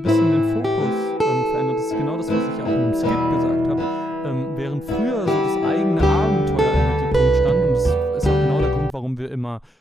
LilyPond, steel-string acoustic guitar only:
\new Staff \with { instrumentName = "Steel-string acoustic guitar" } { \time 4/4 \key a \minor \tempo 4 = 81 e'8. g'8. a'2 r8 | r2. g'4 | g'8. a'8. b'4. g'4 | }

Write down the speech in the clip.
bisschen den Fokus ähm, verändert. Das ist genau das, was ich ja auch in dem Skit gesagt habe. Ähm, während früher so das eigene Abenteuer im Mittelpunkt stand und das ist auch genau der Grund, warum wir immer